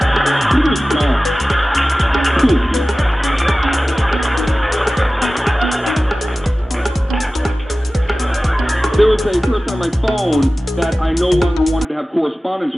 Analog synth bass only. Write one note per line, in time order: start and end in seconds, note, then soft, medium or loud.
0.01 0.42 C#2 loud
0.41 0.56 G#1 medium
0.65 0.95 C#2 medium
1.00 1.32 G#1 medium
1.40 1.47 C#2 medium
1.75 1.93 C#2 medium
1.99 2.41 C#2 loud
2.39 2.55 G#1 medium
2.64 2.94 C#2 medium
2.99 3.40 G#1 medium
3.38 3.68 C#2 loud
3.73 3.92 C#2 medium
3.98 4.39 B1 loud
4.38 4.53 F#1 medium
4.62 4.92 B1 medium
4.97 5.29 F#1 medium
5.37 5.44 B1 loud
5.72 5.90 B1 medium
5.96 6.37 B1 loud
6.36 6.51 F#1 medium
6.61 6.90 B1 medium
6.95 7.28 F#1 medium
7.35 7.42 B1 medium
7.70 7.88 B1 medium
7.95 8.36 B1 loud
8.34 8.50 F#1 medium
8.59 8.89 B1 medium
8.94 9.26 F#1 medium
9.33 9.40 B1 medium
9.68 9.87 B1 medium
9.93 10.34 B1 loud
10.33 10.48 F#1 medium
10.57 10.87 B1 medium
10.92 11.24 B1 medium
11.32 11.61 B1 medium
11.67 11.85 G#1 loud